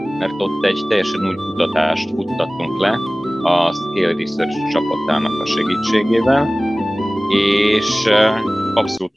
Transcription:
0.05 4.53 D2 medium
0.05 4.54 A2 medium
0.05 1.15 D3 medium
0.05 0.27 A5 medium
0.25 0.43 B5 medium
0.43 0.62 A3 soft
0.43 0.62 D4 soft
0.43 0.62 F#4 soft
0.43 0.62 C6 medium
0.61 0.99 A3 soft
0.61 1.00 D4 soft
0.61 1.00 F#4 medium
0.61 0.99 D6 medium
1.01 1.18 A3 soft
1.01 1.18 D4 soft
1.01 1.19 F#4 medium
1.01 1.19 D6 medium
1.18 2.27 G2 medium
1.18 1.37 E6 loud
1.37 1.54 D6 medium
1.55 1.73 A3 soft
1.55 1.74 B3 soft
1.55 1.74 G4 soft
1.55 1.74 D6 medium
1.73 2.10 A3 soft
1.73 2.10 B3 soft
1.73 2.11 G4 soft
1.73 2.03 A5 medium
2.12 2.29 A3 soft
2.12 2.30 B3 soft
2.12 2.30 G4 medium
2.28 3.39 C3 medium
2.28 2.51 A5 medium
2.50 2.69 B5 medium
2.67 2.83 G3 soft
2.67 2.84 C4 soft
2.67 2.85 E4 soft
2.67 2.88 C6 medium
2.85 3.22 G3 soft
2.85 3.23 C4 soft
2.85 3.23 E4 medium
2.85 2.92 E6 medium
2.91 3.08 D6 medium
3.06 3.25 C6 medium
3.24 3.42 G3 soft
3.24 3.42 C4 soft
3.24 3.42 E4 medium
3.24 3.42 E6 medium
3.40 4.51 D3 medium
3.40 4.17 D6 medium
3.80 3.97 A3 soft
3.80 3.97 D4 soft
3.80 3.98 F#4 soft
3.99 4.35 A3 soft
3.99 4.35 D4 soft
3.99 4.35 F#4 medium
4.36 4.54 A3 soft
4.36 4.54 D4 soft
4.36 4.54 F#4 soft
4.36 4.55 F#5 medium
4.36 4.54 F#5 medium
4.54 8.98 D2 medium
4.54 8.98 A2 medium
4.54 4.92 D3 medium
4.54 4.73 A5 medium
4.54 4.77 A5 loud
4.74 4.89 A3 soft
4.74 4.89 D4 soft
4.74 4.90 F#4 medium
4.74 5.08 B5 medium
4.74 4.94 B5 medium
4.91 5.22 A3 soft
4.91 5.12 C6 loud
5.09 5.47 A2 medium
5.09 5.45 D6 medium
5.09 5.49 D6 medium
5.30 5.47 A3 soft
5.30 5.47 D4 soft
5.30 5.48 F#4 soft
5.48 5.63 A3 soft
5.48 5.63 D4 soft
5.48 5.63 F#4 medium
5.48 5.67 D6 medium
5.48 5.69 D6 medium
5.66 6.03 A2 medium
5.66 5.89 E6 loud
5.66 5.71 F#6 medium
5.70 5.87 E6 medium
5.86 6.02 A3 medium
5.86 6.03 C4 soft
5.86 6.03 E4 medium
5.86 6.02 C6 medium
5.86 6.04 C6 medium
6.03 6.34 A3 soft
6.03 6.35 C4 soft
6.03 6.35 E4 soft
6.03 6.23 C6 medium
6.03 6.26 C6 loud
6.21 6.59 E2 medium
6.21 6.60 A5 medium
6.21 6.60 A5 loud
6.41 6.57 A3 soft
6.41 6.58 C4 soft
6.41 6.58 E4 soft
6.59 6.74 A3 soft
6.59 6.74 C4 soft
6.59 6.74 E4 medium
6.59 6.75 G5 medium
6.59 6.79 G5 medium
6.76 7.15 G2 medium
6.76 7.00 A5 medium
6.76 6.99 A5 medium
6.76 6.80 B5 medium
6.98 7.14 A3 medium
6.98 7.14 D4 soft
6.98 7.15 G4 medium
6.98 7.14 B5 medium
6.98 7.19 B5 medium
7.15 7.46 A3 soft
7.15 7.46 D4 soft
7.15 7.46 G4 soft
7.15 7.34 C6 medium
7.15 7.36 C6 medium
7.32 7.70 D2 medium
7.32 7.71 D6 medium
7.32 7.72 D6 loud
7.52 7.69 A3 soft
7.52 7.70 D4 soft
7.52 7.69 G4 medium
7.70 7.85 A3 soft
7.70 7.86 D4 soft
7.70 7.86 G4 medium
7.70 7.89 D6 medium
7.70 7.93 D6 medium
7.88 8.26 C3 medium
7.88 8.10 C6 medium
7.88 7.94 D6 medium
7.93 8.11 C6 medium
8.09 8.26 C4 soft
8.09 8.26 E4 soft
8.09 8.26 G4 medium
8.09 8.29 B5 medium
8.27 8.58 C4 soft
8.27 8.58 E4 soft
8.27 8.58 G4 soft
8.27 8.47 C6 medium
8.27 8.49 C6 loud
8.45 8.82 G2 medium
8.45 8.83 E6 medium
8.45 8.87 E6 loud
8.64 8.81 C4 soft
8.64 8.81 E4 soft
8.64 8.81 G4 soft
8.81 8.97 C4 medium
8.81 8.97 E4 soft
8.81 8.98 G4 medium
8.81 8.98 G5 medium

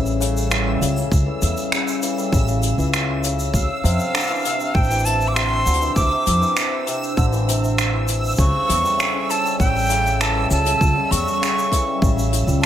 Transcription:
0.00 0.77 A1 medium
0.00 0.19 C#3 medium
0.00 0.26 E3 medium
0.00 3.50 G3 medium
0.00 3.50 C#4 medium
0.00 3.50 A4 medium
0.00 8.35 F5 medium
0.00 12.65 E6 medium
0.06 shaker soft
0.20 0.80 C#3 loud
0.20 closed hi-hat medium
0.20 shaker medium
0.37 shaker medium
0.51 0.86 E3 medium
0.51 finger snap medium
0.51 shaker medium
0.66 0.86 G3 medium
0.81 1.06 C#2 medium
0.81 0.95 C#3 medium
0.81 closed hi-hat medium
0.81 shaker medium
0.97 1.71 C#3 medium
0.97 shaker medium
1.11 1.24 C#2 medium
1.11 kick medium
1.11 shaker medium
1.26 1.77 E3 medium
1.42 1.54 E2 medium
1.42 closed hi-hat medium
1.42 shaker medium
1.57 shaker medium
1.72 2.32 C#3 medium
1.72 finger snap medium
1.72 shaker medium
1.88 shaker soft
2.02 2.38 E3 medium
2.02 closed hi-hat medium
2.02 shaker medium
2.18 2.38 G3 medium
2.18 shaker soft
2.32 2.73 A1 medium
2.32 2.47 C#3 medium
2.32 kick loud
2.32 shaker medium
2.48 3.22 C#3 medium
2.48 shaker medium
2.63 closed hi-hat medium
2.63 shaker medium
2.78 3.49 C#2 medium
2.78 3.29 E3 medium
2.78 shaker soft
2.94 finger snap medium
2.94 shaker medium
3.23 3.59 C#3 medium
3.23 closed hi-hat loud
3.23 shaker medium
3.39 shaker medium
3.53 3.66 D2 medium
3.53 8.35 D4 medium
3.53 8.35 C5 medium
3.53 4.76 F5 medium
3.53 kick medium
3.53 shaker medium
3.84 3.96 F2 medium
3.84 4.19 C3 loud
3.84 closed hi-hat medium
3.84 shaker medium
4.00 shaker soft
4.14 4.50 D3 medium
4.14 finger snap medium
4.14 shaker medium
4.20 shaker soft
4.23 shaker soft
4.27 4.50 E3 medium
4.27 shaker soft
4.30 shaker soft
4.35 shaker soft
4.39 shaker soft
4.42 4.59 C3 medium
4.42 closed hi-hat medium
4.42 shaker soft
4.45 shaker medium
4.60 5.34 C3 medium
4.60 shaker soft
4.75 5.61 A1 medium
4.75 5.07 G5 medium
4.75 kick loud
4.75 shaker soft
4.84 shaker soft
4.91 5.41 E3 medium
4.91 shaker soft
4.99 shaker soft
5.05 5.29 A5 loud
5.05 closed hi-hat medium
5.05 shaker medium
5.21 shaker soft
5.28 5.36 D6 medium
5.34 5.71 C3 medium
5.34 5.96 C6 loud
5.34 finger snap medium
5.34 shaker soft
5.66 5.91 D2 medium
5.66 6.01 D3 medium
5.66 shaker medium
5.74 closed hi-hat medium
5.81 6.01 E3 medium
5.81 shaker medium
5.96 6.09 D2 medium
5.96 6.10 C3 medium
5.96 6.83 D6 loud
5.96 kick loud
5.96 shaker medium
6.11 6.86 C3 medium
6.27 6.39 F2 medium
6.27 closed hi-hat medium
6.27 shaker medium
6.41 6.92 E3 medium
6.41 shaker soft
6.57 finger snap medium
6.57 shaker medium
6.87 7.22 C3 loud
6.87 closed hi-hat medium
6.87 shaker medium
7.03 shaker soft
7.17 8.34 A1 medium
7.17 7.53 D3 medium
7.17 kick loud
7.17 shaker soft
7.32 7.53 E3 medium
7.32 shaker soft
7.48 7.61 C3 medium
7.48 closed hi-hat medium
7.48 shaker medium
7.63 8.44 C3 medium
7.63 shaker soft
7.78 finger snap medium
7.78 shaker medium
7.93 8.44 E3 medium
8.08 closed hi-hat medium
8.08 shaker medium
8.24 shaker soft
8.26 shaker soft
8.28 shaker soft
8.31 shaker soft
8.34 shaker soft
8.36 8.51 C#2 medium
8.36 8.97 C#3 loud
8.36 12.65 E5 medium
8.36 kick medium
8.36 shaker soft
8.39 12.65 G3 medium
8.39 12.65 C#4 medium
8.39 12.65 A4 medium
8.39 9.32 C#6 loud
8.39 shaker medium
8.68 8.81 E2 medium
8.68 9.04 E3 medium
8.68 closed hi-hat loud
8.68 shaker medium
8.83 9.04 G3 medium
8.83 shaker soft
8.98 9.12 C#3 medium
8.98 finger snap medium
8.98 shaker medium
9.13 9.88 C#3 medium
9.30 9.59 A5 medium
9.30 closed hi-hat medium
9.30 shaker medium
9.44 9.95 G3 medium
9.44 shaker soft
9.60 10.46 A1 medium
9.60 10.23 G5 loud
9.60 kick loud
9.60 shaker medium
9.76 shaker soft
9.78 shaker soft
9.81 shaker soft
9.83 shaker soft
9.86 shaker soft
9.88 10.49 C#3 loud
9.88 closed hi-hat medium
9.88 shaker soft
9.90 shaker medium
10.06 shaker soft
10.20 10.56 E3 medium
10.20 10.51 A5 medium
10.20 finger snap medium
10.20 shaker medium
10.35 10.56 G3 medium
10.51 10.75 C#2 medium
10.51 10.64 C#3 medium
10.51 11.13 A5 loud
10.51 shaker medium
10.66 11.40 C#3 medium
10.66 closed hi-hat loud
10.66 shaker soft
10.81 10.93 C#2 medium
10.81 kick medium
10.81 shaker medium
10.96 11.47 G3 medium
11.11 11.24 E2 medium
11.11 12.32 C#6 loud
11.11 closed hi-hat loud
11.11 shaker medium
11.28 shaker soft
11.41 12.00 C#3 medium
11.41 finger snap medium
11.41 shaker medium
11.59 shaker soft
11.72 12.07 E3 medium
11.72 kick medium
11.72 closed hi-hat loud
11.72 shaker medium
11.87 12.07 G3 medium
12.02 12.43 A1 medium
12.02 12.15 C#3 medium
12.02 kick loud
12.02 shaker medium
12.16 12.65 C#3 medium
12.16 shaker medium
12.33 closed hi-hat loud
12.33 shaker medium
12.47 12.63 C#2 medium
12.47 12.65 G3 medium
12.47 shaker soft
12.61 12.65 A5 medium

